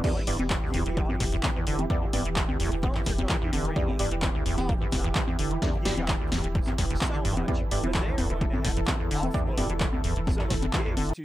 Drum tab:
CC |x---------------|----------------|----------------|----------------|
HH |x-oxx-oxx-oxx-ox|x-oxx-oxx-oxx-ox|x-oxx-oxx-oxx-ox|x-oxx-oxx-oxx-ox|
CP |----x-------x---|----x----x--x---|----x-------x---|----x----x--x---|
SD |----------o-----|----------o-----|----------o-----|o-o---o---o-----|
CG |o--o--o--o--o--o|--o--o--o--o--o-|-o--o--o--o--o--|o--o--o--o--o--o|
BD |o---o---o-o-o---|o---o---o-o-o---|o---o---o-o-o---|o---o---o-o-o---|

CC |----------------|----------------|
HH |x-oxx-oxx-oxx-ox|x-oxx-oxx-oxx-ox|
CP |----x-------x---|----x----x--x---|
SD |----------o-----|----------o-----|
CG |o--o--o--o--o--o|--o--o--o--o--o-|
BD |o---o---o-o-o---|o---o---o-o-o---|